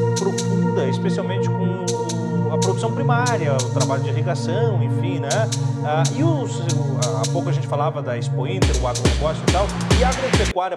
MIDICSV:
0, 0, Header, 1, 5, 480
1, 0, Start_track
1, 0, Key_signature, -5, "minor"
1, 0, Tempo, 428571
1, 56, Time_signature, 4, 2, 24, 8
1, 11776, End_track
2, 0, Start_track
2, 0, Title_t, "Synth texture"
2, 0, Program_c, 0, 99
2, 0, Note_on_c, 0, 70, 81
2, 9666, Note_off_c, 0, 70, 0
2, 11776, End_track
3, 0, Start_track
3, 0, Title_t, "Ambient pad"
3, 0, Program_c, 1, 92
3, 0, Note_on_c, 1, 46, 69
3, 0, Note_on_c, 1, 53, 70
3, 1980, Note_on_c, 1, 49, 69
3, 2000, Note_off_c, 1, 53, 0
3, 9645, Note_off_c, 1, 46, 0
3, 9657, Note_on_c, 1, 53, 73
3, 9658, Note_on_c, 1, 46, 71
3, 9684, Note_off_c, 1, 49, 0
3, 11776, Note_off_c, 1, 46, 0
3, 11776, Note_off_c, 1, 53, 0
3, 11776, End_track
4, 0, Start_track
4, 0, Title_t, "Riser"
4, 0, Program_c, 2, 103
4, 9656, Note_on_c, 2, 60, 74
4, 11776, Note_off_c, 2, 60, 0
4, 11776, End_track
5, 0, Start_track
5, 0, Title_t, "Drums"
5, 187, Note_on_c, 9, 82, 47
5, 299, Note_off_c, 9, 82, 0
5, 428, Note_on_c, 9, 82, 45
5, 540, Note_off_c, 9, 82, 0
5, 2105, Note_on_c, 9, 82, 48
5, 2217, Note_off_c, 9, 82, 0
5, 2345, Note_on_c, 9, 82, 47
5, 2457, Note_off_c, 9, 82, 0
5, 2937, Note_on_c, 9, 82, 47
5, 3049, Note_off_c, 9, 82, 0
5, 3656, Note_on_c, 9, 82, 47
5, 3768, Note_off_c, 9, 82, 0
5, 4024, Note_on_c, 9, 82, 49
5, 4136, Note_off_c, 9, 82, 0
5, 4263, Note_on_c, 9, 82, 50
5, 4375, Note_off_c, 9, 82, 0
5, 5944, Note_on_c, 9, 82, 51
5, 6056, Note_off_c, 9, 82, 0
5, 6185, Note_on_c, 9, 82, 51
5, 6297, Note_off_c, 9, 82, 0
5, 6777, Note_on_c, 9, 82, 51
5, 6889, Note_off_c, 9, 82, 0
5, 7497, Note_on_c, 9, 82, 51
5, 7609, Note_off_c, 9, 82, 0
5, 7866, Note_on_c, 9, 82, 50
5, 7978, Note_off_c, 9, 82, 0
5, 8108, Note_on_c, 9, 82, 52
5, 8220, Note_off_c, 9, 82, 0
5, 9655, Note_on_c, 9, 38, 45
5, 9655, Note_on_c, 9, 42, 78
5, 9657, Note_on_c, 9, 36, 93
5, 9767, Note_off_c, 9, 38, 0
5, 9767, Note_off_c, 9, 42, 0
5, 9769, Note_off_c, 9, 36, 0
5, 9786, Note_on_c, 9, 82, 50
5, 9898, Note_off_c, 9, 82, 0
5, 10026, Note_on_c, 9, 42, 53
5, 10026, Note_on_c, 9, 82, 49
5, 10137, Note_off_c, 9, 42, 0
5, 10137, Note_on_c, 9, 36, 88
5, 10137, Note_on_c, 9, 38, 49
5, 10137, Note_on_c, 9, 42, 80
5, 10138, Note_off_c, 9, 82, 0
5, 10249, Note_off_c, 9, 36, 0
5, 10249, Note_off_c, 9, 38, 0
5, 10249, Note_off_c, 9, 42, 0
5, 10616, Note_on_c, 9, 36, 89
5, 10616, Note_on_c, 9, 38, 52
5, 10616, Note_on_c, 9, 42, 80
5, 10616, Note_on_c, 9, 82, 50
5, 10728, Note_off_c, 9, 36, 0
5, 10728, Note_off_c, 9, 38, 0
5, 10728, Note_off_c, 9, 42, 0
5, 10728, Note_off_c, 9, 82, 0
5, 10856, Note_on_c, 9, 42, 52
5, 10968, Note_off_c, 9, 42, 0
5, 10984, Note_on_c, 9, 42, 51
5, 11094, Note_off_c, 9, 42, 0
5, 11094, Note_on_c, 9, 38, 51
5, 11094, Note_on_c, 9, 42, 76
5, 11097, Note_on_c, 9, 36, 94
5, 11206, Note_off_c, 9, 38, 0
5, 11206, Note_off_c, 9, 42, 0
5, 11209, Note_off_c, 9, 36, 0
5, 11334, Note_on_c, 9, 42, 53
5, 11334, Note_on_c, 9, 82, 50
5, 11446, Note_off_c, 9, 42, 0
5, 11446, Note_off_c, 9, 82, 0
5, 11574, Note_on_c, 9, 38, 57
5, 11574, Note_on_c, 9, 42, 79
5, 11577, Note_on_c, 9, 36, 95
5, 11686, Note_off_c, 9, 38, 0
5, 11686, Note_off_c, 9, 42, 0
5, 11689, Note_off_c, 9, 36, 0
5, 11704, Note_on_c, 9, 82, 50
5, 11776, Note_off_c, 9, 82, 0
5, 11776, End_track
0, 0, End_of_file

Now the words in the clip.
profunda, especialmente com o, a produção primária, o trabalho de irrigação, enfim, né? Ah, e os, há pouco a gente falava da Expo Inter, o agronegócio e tal, e a agropecuária,